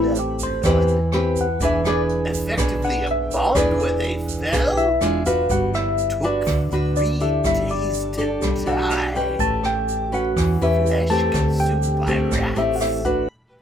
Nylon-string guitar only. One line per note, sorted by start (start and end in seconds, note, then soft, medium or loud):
0.00 0.62 A3 medium
0.00 0.60 C4 medium
0.00 0.61 G4 medium
0.00 0.61 B4 medium
0.65 1.59 E3 medium
0.65 0.96 C4 medium
0.65 0.96 G4 medium
0.65 0.96 B4 medium
1.13 1.46 C4 medium
1.13 1.46 G4 medium
1.13 1.46 B4 medium
1.62 2.56 E3 medium
1.62 1.82 D4 medium
1.62 1.82 G#4 medium
1.62 1.82 B4 medium
1.86 2.55 D4 medium
1.86 2.55 G#4 medium
1.86 2.55 B4 medium
2.58 3.53 B2 medium
2.58 3.51 D4 medium
2.58 3.52 G#4 medium
2.58 3.52 B4 medium
3.55 4.50 E3 medium
3.55 4.49 D4 medium
3.55 4.49 G#4 medium
3.55 4.49 B4 medium
4.52 4.99 B2 medium
4.52 4.84 D4 medium
4.52 4.84 G#4 medium
4.52 4.84 B4 medium
5.02 5.22 G#3 medium
5.02 5.22 D4 medium
5.02 5.22 F4 medium
5.26 5.71 D4 medium
5.26 5.71 F#4 medium
5.26 5.71 B4 medium
5.50 6.45 G3 medium
6.24 6.68 D4 medium
6.24 6.68 F#4 medium
6.24 6.69 B4 medium
6.48 7.43 D3 medium
6.73 7.17 D4 medium
6.73 7.17 F#4 medium
6.73 7.18 B4 medium
7.20 8.14 D4 medium
7.20 8.14 G4 medium
7.20 8.14 A4 medium
7.45 8.40 G3 medium
8.17 8.62 D4 medium
8.17 8.63 G4 medium
8.17 8.63 A4 medium
8.43 9.37 G3 medium
8.66 9.11 D4 medium
8.66 9.11 A4 medium
9.16 10.09 C#4 medium
9.16 10.09 G4 medium
9.16 10.09 B4 medium
9.39 10.34 A3 medium
10.12 10.57 C#4 medium
10.12 10.57 B4 medium
10.36 11.32 E3 medium
10.62 11.06 C#4 medium
10.62 11.06 G4 medium
10.62 11.07 B4 medium
11.10 12.03 A3 medium
11.10 12.04 C4 medium
11.10 12.04 G4 medium
11.34 12.29 D3 medium
12.07 12.52 A3 medium
12.07 12.53 C4 medium
12.07 12.53 G4 medium
12.31 13.26 A2 soft
12.56 13.01 A3 medium
12.56 13.01 C4 medium
12.56 13.01 G4 medium
13.05 13.29 D4 medium
13.05 13.29 F#4 medium
13.05 13.29 B4 medium